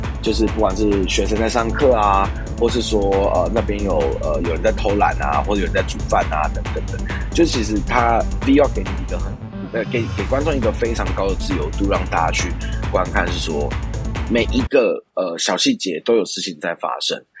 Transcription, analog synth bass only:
0.15 0.24 A1 medium
0.26 0.35 A1 loud
0.37 0.46 A1 medium
0.59 0.68 E1 medium
0.70 0.79 E1 loud
0.81 0.91 E1 medium
1.03 1.13 A1 medium
1.14 1.24 A1 loud
1.25 1.35 A1 medium
1.47 1.57 A1 medium
1.58 1.68 A1 loud
1.70 1.79 A1 loud
1.92 2.01 A1 medium
2.03 2.12 A1 loud
2.14 2.23 A1 medium
2.36 2.45 G1 medium
2.47 2.56 A1 loud
2.58 2.67 A1 medium
2.80 2.89 A#1 medium
2.91 3.00 G1 loud
3.02 3.11 G1 medium
3.24 3.33 G1 medium
3.35 3.44 G2 loud
3.46 3.55 G1 medium
3.68 3.77 G1 medium
3.79 3.88 G1 loud
3.90 3.99 G1 medium
4.12 4.21 D1 medium
4.23 4.32 D1 loud
4.34 4.43 D1 medium
4.56 4.65 G1 medium
4.67 4.77 G1 loud
4.78 4.88 G1 medium
5.00 5.10 G1 medium
5.11 5.21 G1 medium
5.22 5.32 G1 medium
5.45 5.54 G1 medium
5.56 5.65 G1 loud
5.67 5.76 G1 medium
5.89 5.98 F1 medium
6.00 6.09 G1 loud
6.11 6.20 G1 medium
6.33 6.42 G1 medium
6.44 6.53 G1 loud
6.55 6.64 G1 medium
6.77 6.86 G1 medium
6.88 6.97 G2 loud
6.99 7.08 G1 loud
7.21 7.30 G1 medium
7.32 7.41 G1 loud
7.43 7.52 G1 medium
7.65 7.74 D1 medium
7.76 7.85 D1 medium
7.87 7.96 D1 medium
8.09 8.18 G1 medium
8.20 8.29 G1 loud
8.31 8.40 G1 medium
8.53 8.63 G1 medium
8.64 8.74 G1 loud
8.75 8.85 G1 loud
8.97 9.07 G1 loud
9.08 9.18 G1 loud
9.20 9.29 G1 medium
10.30 10.39 A1 medium
10.41 10.50 A2 loud
10.52 10.61 A1 medium
10.74 10.83 A1 medium
10.85 10.94 A1 loud
10.96 11.05 A1 medium
11.18 11.27 E1 medium
11.29 11.38 E1 loud
11.40 11.49 E1 medium
11.62 11.71 A1 medium
11.73 11.82 A1 loud
11.84 11.93 A1 medium
12.06 12.15 A1 medium
12.17 12.27 A1 loud
12.28 12.38 A1 medium
12.50 12.60 A1 loud
12.61 12.71 A1 loud
12.72 12.82 A1 medium
12.95 13.04 G1 medium
13.05 13.15 A1 loud
13.16 13.26 A1 medium
13.39 13.48 A1 medium
13.50 13.59 A1 loud
13.61 13.70 A1 medium
13.83 13.92 A1 medium
13.94 14.03 A2 medium
14.05 14.14 A1 medium
14.27 14.36 A1 medium
14.38 14.47 A1 loud
14.49 14.58 A1 medium

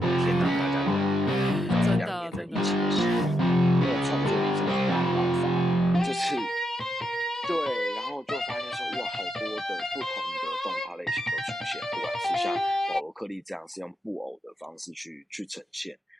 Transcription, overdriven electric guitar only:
0.02 0.43 F2 medium
0.02 0.43 C3 loud
0.02 0.44 F3 loud
0.43 0.85 C#3 loud
0.43 0.85 G#3 medium
0.43 0.86 C#4 medium
0.86 1.28 G2 loud
0.86 1.27 D3 medium
0.86 1.26 G3 loud
1.27 1.48 C3 medium
1.27 1.48 G3 medium
1.27 1.49 C4 loud
1.48 1.66 G2 medium
1.48 1.66 D3 medium
1.69 1.90 A#2 loud
1.69 1.91 F3 loud
1.69 1.91 A#3 loud
2.33 muted overdriven electric guitar stroke medium
2.55 2.97 G2 loud
2.55 2.97 D3 loud
2.55 2.97 G3 loud
2.97 3.18 A#2 medium
2.97 3.18 F3 loud
2.97 3.18 A#3 loud
3.18 3.35 G2 medium
3.18 3.36 D3 medium
3.39 3.81 F2 medium
3.39 3.80 C3 loud
3.39 3.81 F3 loud
3.81 4.23 C#3 medium
3.81 4.23 G#3 loud
3.81 4.23 C#4 loud
4.24 4.66 G2 loud
4.24 4.66 D3 loud
4.24 4.66 G3 loud
4.66 4.87 C3 loud
4.66 4.87 G3 medium
4.66 4.87 C4 loud
4.88 5.93 F2 medium
4.88 5.93 C3 medium
4.88 5.94 F3 loud

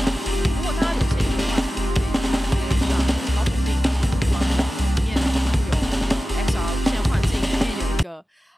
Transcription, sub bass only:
0.00 0.15 F1 loud
0.26 1.00 F1 loud
1.20 1.66 F1 loud
1.77 2.51 F1 loud
2.71 3.17 C2 loud
3.28 4.02 C2 loud
4.22 4.68 C2 loud
4.79 4.97 C2 loud
4.97 5.71 C2 medium
5.72 6.19 F1 loud
6.29 7.03 F1 loud
7.23 7.69 F1 loud
7.80 8.03 F1 loud

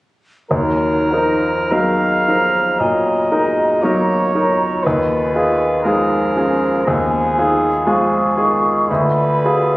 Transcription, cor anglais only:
0.51 1.74 A#4 soft
1.72 2.81 F5 medium
2.79 3.85 D#5 soft
3.83 4.85 C#5 medium
4.84 5.83 B4 soft
5.83 6.84 A#4 medium
6.86 8.34 G#4 medium
8.89 9.77 B4 medium

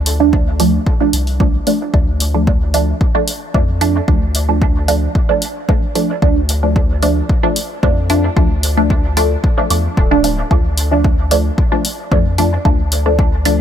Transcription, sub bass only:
0.00 0.79 D2 loud
1.13 1.60 C2 medium
1.94 2.94 D2 loud
3.54 4.01 F2 medium
4.08 5.08 D2 loud
6.22 7.22 D2 loud
7.83 8.29 F2 medium
8.37 9.37 D2 loud
9.71 9.88 E2 medium
9.97 10.44 D1 medium
10.51 11.51 D2 loud
12.12 12.58 F2 medium
12.65 13.61 D2 medium

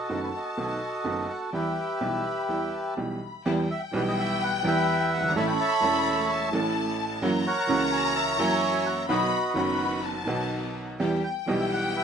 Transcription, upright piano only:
0.09 0.30 F#1 medium
0.09 0.29 F#2 medium
0.09 0.29 D#3 medium
0.09 0.29 A3 medium
0.09 0.29 B3 medium
0.09 0.30 F#4 medium
0.57 0.77 B1 medium
0.57 0.77 B2 medium
0.57 0.77 D#3 medium
0.57 0.77 A3 medium
0.57 0.77 B3 medium
0.57 0.77 F#4 medium
1.04 1.25 F#1 medium
1.04 1.25 F#2 medium
1.04 1.25 D#3 medium
1.04 1.25 A3 medium
1.04 1.25 B3 medium
1.04 1.25 F#4 medium
1.53 1.73 E2 medium
1.53 1.73 E3 medium
1.53 1.73 G3 medium
1.53 1.73 B3 medium
1.53 1.73 G4 medium
2.00 2.21 B1 medium
2.00 2.21 B2 medium
2.00 2.21 E3 medium
2.00 2.21 G3 medium
2.00 2.21 B3 medium
2.00 2.21 G4 medium
2.49 2.69 E2 medium
2.49 2.69 E3 medium
2.49 2.69 G3 medium
2.49 2.69 B3 medium
2.49 2.69 G4 medium
2.97 3.18 B1 medium
2.97 3.18 B2 medium
2.97 3.18 E3 medium
2.97 3.18 G3 medium
2.97 3.18 B3 medium
2.97 3.18 G4 medium
3.45 3.66 E2 loud
3.45 3.66 E3 medium
3.45 3.66 G3 medium
3.45 3.66 B3 medium
3.45 3.66 G4 loud
3.91 4.61 B1 loud
3.91 4.61 B2 medium
3.91 4.60 E3 medium
3.91 4.60 G3 medium
3.91 4.61 B3 medium
3.91 4.62 G4 loud
4.64 5.32 E2 loud
4.64 5.32 E3 loud
4.64 5.31 G3 medium
4.64 5.32 B3 medium
4.64 5.33 G4 medium
5.18 5.24 F#1 medium
5.24 5.30 G1 medium
5.30 5.35 G#1 loud
5.36 5.55 A1 loud
5.36 5.56 A2 loud
5.36 5.55 E3 medium
5.36 5.55 A3 medium
5.36 5.55 C#4 medium
5.36 5.56 A4 loud
5.80 6.49 E1 loud
5.80 6.49 E2 medium
5.80 6.48 E3 medium
5.80 6.49 A3 medium
5.80 6.49 C#4 medium
5.84 6.50 A4 medium
6.51 7.19 A1 loud
6.51 7.19 A2 loud
6.51 7.18 E3 medium
6.51 7.19 A3 medium
6.51 7.20 C#4 medium
6.51 7.20 A4 loud
7.22 7.42 F#2 loud
7.22 7.42 E3 medium
7.22 7.42 F#3 loud
7.22 7.42 A#3 medium
7.22 7.42 C#4 medium
7.22 7.42 F#4 loud
7.67 8.36 C#2 loud
7.67 8.36 C#3 loud
7.67 8.35 E3 medium
7.67 8.35 A#3 medium
7.67 8.36 C#4 medium
7.67 8.36 F#4 loud
8.37 9.06 F#2 loud
8.37 9.05 E3 medium
8.37 9.06 F#3 loud
8.37 9.06 A#3 medium
8.37 9.07 C#4 medium
8.37 9.07 F#4 loud
9.09 9.29 B1 loud
9.09 9.29 B2 loud
9.09 9.29 D#3 medium
9.09 9.29 F#3 medium
9.09 9.29 B3 medium
9.09 9.29 F#4 loud
9.54 10.24 F#1 loud
9.54 10.24 F#2 loud
9.54 10.23 D#3 medium
9.54 10.23 F#3 medium
9.54 10.24 B3 medium
9.58 10.25 F#4 medium
10.25 10.96 B1 loud
10.25 10.96 B2 medium
10.25 10.95 D#3 medium
10.25 10.96 F#3 medium
10.25 10.96 B3 medium
10.25 10.97 F#4 medium
10.99 11.20 E2 medium
10.99 11.20 E3 loud
10.99 11.20 G3 medium
10.99 11.20 B3 medium
10.99 11.20 G4 loud
11.46 12.04 B1 medium
11.46 12.04 B2 loud
11.46 12.04 E3 medium
11.46 12.04 G3 medium
11.46 12.04 B3 medium
11.46 12.04 G4 medium

